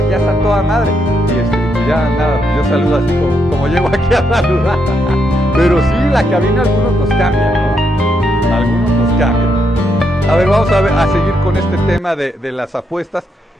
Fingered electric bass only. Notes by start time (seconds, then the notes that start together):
Already playing: G#1
0.17 G#1
0.40 G#1
0.62 G#1
0.84 F2
1.07 G#1
1.29 A#1
1.51 A#1
1.73 A#1
1.96 A#1
2.18 A#1
2.40 A#1
2.63 G2
2.86 A#1
3.08 F1
3.30 F1
3.52 F1
3.75 F1
3.97 F1
4.19 F1
4.42 D2
4.64 F1
4.86 C2
5.08 C2
5.31 C2
5.53 C2
5.75 C2
5.98 C2
6.19 A2
6.41 G#1
6.64 G#1
6.87 G#1
7.08 G#1
7.31 G#1
7.53 G#1
7.75 G#1
7.98 F2
8.20 A1
8.42 A#1
8.65 A#1
8.87 A#1
9.09 A#1
9.33 A#1
9.55 A#1
9.76 G2
9.98 F1
10.21 G1
10.44 G1
10.67 G1
10.89 G1
11.11 G1
11.33 G1
11.54 F2
11.78 G1